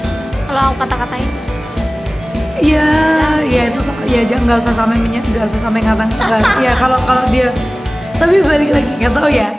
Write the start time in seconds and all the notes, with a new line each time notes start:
Already playing: G2 E5
0.03 E2 C3 E3 G3 A3 C4 E4 C5 E5 G5, kick, snare, hi-hat pedal
0.17 C4 E4 C5 G5, muted upright bass stroke, snare
0.32 G1 G2 D3 B4 D5 G5, kick, snare
0.46 B4 D5 G5, muted upright bass stroke, snare
0.61 D2 G2 D3 E3 G3 B3 G4 B4 D5 F#5, kick, snare, hi-hat pedal
0.76 B3 G4 B4 D5 G5, muted upright bass stroke, snare
0.83 snare
0.89 E2 G2 D3 B4 D5 G5, kick, snare
1.04 D2 B4 D5 G5, snare
1.12 snare
1.19 B1 G2 D3 E3 G3 B3 G4 B4 D5 G5, kick, snare, hi-hat pedal
1.34 B3 G4 B4 D5 G5, muted upright bass stroke, snare
1.41 snare
1.47 G1 G2 D3 B4 D5 G5, kick, snare
1.62 D2 B4 D5 G5, snare
1.70 snare
1.75 B1 G2 D3 E3 G3 B3 D5 E5 G5, kick, snare, hi-hat pedal
1.79 G4
1.90 B3 G4 B4 D5 G5, snare
1.99 snare
2.05 G1 G2 D3 B4 D5 G5, kick, snare
2.20 B4 D5 E5 G5, muted upright bass stroke, snare
2.34 B1 G2 D3 E3 G3 B3 G4 B4 D5 G5, kick, snare, hi-hat pedal
2.48 B3 G4 B4 D5 G5, muted upright bass stroke, snare
2.62 C2 C3 G3 C5 D5 E5 G5, kick, snare
2.78 C5 E5 G5, muted upright bass stroke, snare
2.86 snare
2.92 G2 C3 E3 G3 A3 C4 E4 C5 E5, kick, snare, hi-hat pedal
3.06 C4 E4 C5 E5 G5, muted upright bass stroke, snare
3.21 G2 A2 C3 G3 C5 D5 E5 F#5, kick, snare
3.35 G2 C5 E5 G5, snare
3.44 snare
3.49 E2 C3 E3 G3 A3 C4 E4 C5 E5 G5, kick, snare, hi-hat pedal
3.63 C4 E4 C5 E5 G5, muted upright bass stroke, snare
3.74 snare
3.79 C2 C3 G3 C5 D#5 G5, kick, snare
3.94 G2 C5 D#5 G5, snare
4.02 snare
4.07 D#2 C3 D#3 A3 A#3 C4 G4 C5 D#5 G5, kick, snare, hi-hat pedal
4.23 C4 G4 C5 D#5 G5, muted upright bass stroke, snare
4.36 C2 G2 C3 G3 C5 G5, kick, snare
4.46 G5
4.51 C5 D#5 G5, muted upright bass stroke, snare
4.65 F1 C3 D#3 A3 A#3 C4 G4 C5 D#5 G5, kick, snare, hi-hat pedal
4.81 C4 G4 C5 D#5 G5, muted upright bass stroke, snare
4.95 G1 G2 D3 B4 D5 G5, kick, snare
5.10 B4 D5 G5, muted upright bass stroke, snare
5.18 snare
5.23 D2 G2 D3 E3 G3 B3 G4 B4 D5 G5, kick, snare, hi-hat pedal
5.37 B3 G4 B4 D5 A5, muted upright bass stroke, snare
5.52 E2 G2 D3 B4 D5 G5, kick, snare
5.66 D2 B4 D5 G5, snare
5.81 B1 G2 D3 E3 G3 B3 G4 B4 D5 G5, kick, snare, hi-hat pedal
5.95 B3 G4 B4 D5 G5, muted upright bass stroke, snare
6.04 snare
6.11 D2 D3 A3 A4 D5 F#5, kick, snare
6.24 A2 A4 D5 E5 F#5, snare
6.33 snare
6.39 F#2 D3 A3 B3 D4 F#4 A4 D5 F#5, kick, snare, hi-hat pedal
6.54 D4 F#4 A4 D5 E5 F#5, muted upright bass stroke, snare
6.61 snare
6.68 D2 D3 A3 A4 D5 F#5, kick, snare
6.83 A4 D5 F#5 A5, muted upright bass stroke, snare
6.91 snare
6.97 F#2 D3 A3 B3 D4 F#4 A4 D5 F#5, kick, snare, hi-hat pedal
7.12 D4 F#4 A4 D5 F#5 A5, muted upright bass stroke, snare
7.25 D2 D3 A3 A4 D5 F#5, kick, snare
7.41 A4 D5 F#5, snare
7.55 A2 D3 A3 B3 F#4 A4 D5 F#5, kick, snare, hi-hat pedal
7.59 D4
7.71 A4 D5 F#5, muted upright bass stroke, snare
7.79 snare
7.84 A2 C3 D3 A3 A4 D5 F#5, kick, snare
7.99 A2 A4 D5 E5 F#5, snare
8.14 F#2 D3 A3 B3 D4 F#4 A4 D5 F#5, kick, snare, hi-hat pedal
8.30 A4 D5 F#5, muted upright bass stroke, snare
8.38 snare
8.43 D2 D3 A3 A4 D5 F#5, kick, snare
8.59 A4 D5 F#5, snare
8.66 snare
8.73 F#2 D3 A3 B3 D4 F#4 A4 D5 F#5, kick, snare, hi-hat pedal
8.88 D4 F#4 A4 D5 F#5, muted upright bass stroke, snare
9.02 D2 B2 D3 A3 A4 D5 F#5, kick, snare
9.17 A4 D5 E5 F#5, muted upright bass stroke, snare
9.30 F#2 A2 D3 B3 A4 D5 F#5, kick, snare, hi-hat pedal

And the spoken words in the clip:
Kalau aku kata-katain. Iya, Jangan, ya itu ya jangan nggak usah sampai nggak usah sampai ngata nggak. ya kalau kalau dia tapi balik lagi nggak tahu ya.